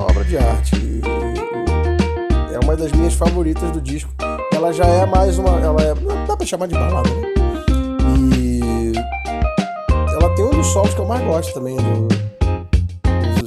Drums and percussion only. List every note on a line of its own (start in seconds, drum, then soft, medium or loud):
0.09 kick loud
0.09 crash medium
0.40 kick medium
0.40 closed hi-hat medium
0.72 snare loud
0.72 closed hi-hat medium
1.04 closed hi-hat medium
1.20 closed hi-hat soft
1.35 closed hi-hat medium
1.67 closed hi-hat medium
1.83 closed hi-hat soft
1.99 snare loud
1.99 closed hi-hat medium
2.30 kick medium
2.30 closed hi-hat medium
2.62 kick loud
2.62 closed hi-hat medium
2.78 closed hi-hat soft
2.93 kick medium
2.93 closed hi-hat medium
3.10 closed hi-hat soft
3.25 snare loud
3.25 closed hi-hat medium
3.57 closed hi-hat medium
3.88 closed hi-hat medium
4.20 closed hi-hat medium
4.52 snare loud
4.52 closed hi-hat medium
4.83 kick medium
4.83 closed hi-hat medium
5.15 kick loud
5.15 closed hi-hat medium
5.46 kick medium
5.46 closed hi-hat medium
5.63 snare soft
5.78 snare loud
5.78 closed hi-hat medium
5.95 snare soft
6.10 closed hi-hat medium
6.26 closed hi-hat soft
6.41 closed hi-hat medium
6.73 closed hi-hat medium
6.89 closed hi-hat soft
7.04 snare loud
7.04 closed hi-hat medium
7.36 kick medium
7.36 closed hi-hat medium
7.68 kick loud
7.68 closed hi-hat medium
7.84 closed hi-hat soft
7.99 kick medium
7.99 closed hi-hat medium
8.15 kick medium
8.15 closed hi-hat soft
8.31 snare loud
8.31 closed hi-hat medium
8.63 closed hi-hat medium
8.94 closed hi-hat medium
9.26 closed hi-hat medium
9.42 kick medium
9.57 snare loud
9.57 closed hi-hat medium
9.89 kick medium
9.89 closed hi-hat medium
10.21 kick loud
10.21 closed hi-hat medium
10.52 kick medium
10.52 closed hi-hat medium
10.84 snare loud
10.84 closed hi-hat medium
11.16 closed hi-hat medium
11.32 snare soft
11.32 closed hi-hat soft
11.47 closed hi-hat medium
11.79 closed hi-hat medium
11.94 closed hi-hat soft
12.10 snare loud
12.10 closed hi-hat medium
12.41 kick medium
12.41 closed hi-hat medium
12.73 kick loud
12.73 closed hi-hat medium
12.89 closed hi-hat soft
13.05 kick medium
13.05 closed hi-hat medium
13.21 closed hi-hat soft
13.36 snare loud
13.36 closed hi-hat medium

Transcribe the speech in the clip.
obra de arte. E, e é uma das minhas favoritas do disco. Ela já é mais uma. Ela é, dá pra chamar de balada, né? E ela tem um dos solos que eu mais gosto também do, do